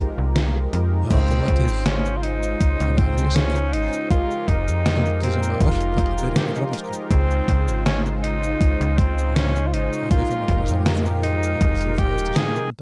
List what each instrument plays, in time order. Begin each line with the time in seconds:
Already playing: ambient pad F3 G#3 D#4 G4 A#4 C5, analog polysynth G#3 D#4
0.00 analog polysynth F4 G4 A#4
0.18 fm bass C2
0.36 snare, closed hi-hat
0.73 fm bass F2, analog polysynth G#3 D#4 F4 G4 A#4, closed hi-hat
1.09 fm bass C#2, analog polysynth C#3 G#3 D#4 F4 C5, ambient pad C#3 G#3 D#4 F4 C5, tenor saxophone C4, kick, closed hi-hat, crash, cabasa
1.31 cabasa
1.48 fm bass C#2, kick, closed hi-hat
1.68 fm bass G#1, cabasa
1.86 tenor saxophone C#4, snare, closed hi-hat, cabasa
2.05 cabasa
2.16 tenor saxophone F4
2.23 tenor saxophone D#4, closed hi-hat
2.43 cabasa
2.61 fm bass C#2, kick, closed hi-hat, cabasa
2.80 fm bass C#2, closed hi-hat, cabasa
2.98 tenor saxophone C4, kick, closed hi-hat
3.18 cabasa
3.36 tenor saxophone C#4, snare, closed hi-hat, cabasa
3.55 cabasa
3.72 fm bass G#1, analog polysynth G#3 C#4 D#4 F4 C5, tenor saxophone D#4, closed hi-hat
3.93 cabasa
4.09 ambient pad F3 G#3 G4 A#4, analog polysynth G#3 D#4 F4 G4 A#4, tenor saxophone F4, kick, closed hi-hat, cabasa
4.31 cabasa
4.48 fm bass F1, tenor saxophone D#4, kick, closed hi-hat
4.68 fm bass F2, cabasa
4.86 snare, closed hi-hat, cabasa
5.06 cabasa
5.23 tenor saxophone C4, closed hi-hat
5.43 cabasa
5.61 fm bass F1, tenor saxophone F4, kick, closed hi-hat, cabasa
5.81 closed hi-hat, cabasa
5.98 kick, closed hi-hat
6.18 fm bass D#1, cabasa
6.35 analog polysynth G#3 D#4 F4 G4 A#4, tenor saxophone G4, snare, closed hi-hat, cabasa
6.46 tenor saxophone F4
6.55 tenor saxophone D#4, cabasa
6.64 tenor saxophone F4
6.73 closed hi-hat
6.93 cabasa
7.09 fm bass C#2, analog polysynth C#3 G#3 D#4 F4 C5, ambient pad C#3 G#3 F4, tenor saxophone C4, kick, closed hi-hat, cabasa
7.31 cabasa
7.48 fm bass C#2, kick, closed hi-hat
7.68 fm bass G#1, cabasa
7.86 tenor saxophone C#4, snare, closed hi-hat, cabasa
8.06 cabasa
8.23 tenor saxophone D#4, closed hi-hat
8.43 cabasa
8.61 fm bass C#2, kick, closed hi-hat, cabasa
8.81 fm bass C#2, closed hi-hat, cabasa
8.98 tenor saxophone C4, kick, closed hi-hat
9.18 cabasa
9.35 tenor saxophone C#4, snare, closed hi-hat, cabasa
9.56 cabasa
9.67 tenor saxophone F4
9.73 fm bass G#1, analog polysynth G#3 C#4 D#4 F4 C5, tenor saxophone D#4, closed hi-hat
9.93 cabasa
10.09 ambient pad F3 G#3 A#4 G5, analog polysynth G#3 D#4 F4 G4 A#4, tenor saxophone F4, kick, closed hi-hat, cabasa
10.31 cabasa
10.48 fm bass F1, kick, closed hi-hat
10.68 fm bass F2, cabasa
10.86 snare, closed hi-hat, cabasa
11.06 cabasa
11.23 tenor saxophone D#4, closed hi-hat
11.43 cabasa
11.61 fm bass F1, kick, closed hi-hat, cabasa
11.81 closed hi-hat, cabasa
11.98 tenor saxophone G4, kick, closed hi-hat
12.18 fm bass D#1, cabasa
12.35 analog polysynth G#3 D#4 F4 A#4 G5, tenor saxophone G#4, snare, closed hi-hat, cabasa
12.56 cabasa